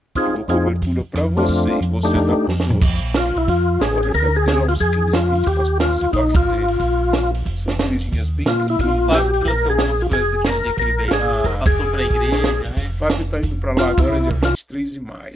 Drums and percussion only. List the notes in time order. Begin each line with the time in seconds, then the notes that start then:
0.15 kick, open hi-hat
0.49 closed hi-hat
0.82 kick, open hi-hat
1.16 cross-stick, closed hi-hat
1.37 open hi-hat
1.48 kick, open hi-hat
1.82 closed hi-hat
2.04 open hi-hat
2.15 kick, open hi-hat
2.49 snare
2.60 snare
2.70 floor tom
2.82 kick, crash
3.14 snare, closed hi-hat
3.37 open hi-hat
3.48 kick, open hi-hat
3.81 snare, closed hi-hat
4.03 open hi-hat
4.14 kick, open hi-hat
4.48 snare, closed hi-hat
4.69 open hi-hat
4.80 kick, open hi-hat
5.13 snare, closed hi-hat
5.35 open hi-hat
5.47 kick, open hi-hat
5.80 snare, closed hi-hat
6.01 open hi-hat
6.13 kick, open hi-hat
6.35 kick, ride
6.68 open hi-hat
6.80 kick, open hi-hat
7.13 snare, closed hi-hat
7.35 open hi-hat
7.46 kick, open hi-hat
7.68 snare
7.79 snare, closed hi-hat
8.01 open hi-hat
8.13 kick, open hi-hat
8.46 snare, closed hi-hat
8.68 open hi-hat
8.79 kick, open hi-hat
9.12 snare, closed hi-hat
9.34 open hi-hat
9.45 kick, open hi-hat
9.79 snare, closed hi-hat
10.01 open hi-hat
10.12 kick, open hi-hat
10.45 snare, closed hi-hat
10.66 open hi-hat
10.78 kick, open hi-hat
11.11 snare, closed hi-hat
11.33 open hi-hat
11.44 kick, open hi-hat
11.66 kick, ride
11.99 open hi-hat
12.11 kick, open hi-hat
12.32 snare
12.44 snare, closed hi-hat
12.65 open hi-hat
12.77 kick, open hi-hat
13.10 snare, closed hi-hat
13.43 kick, open hi-hat
13.77 snare, closed hi-hat
13.98 kick, ride
14.31 kick
14.43 snare, closed hi-hat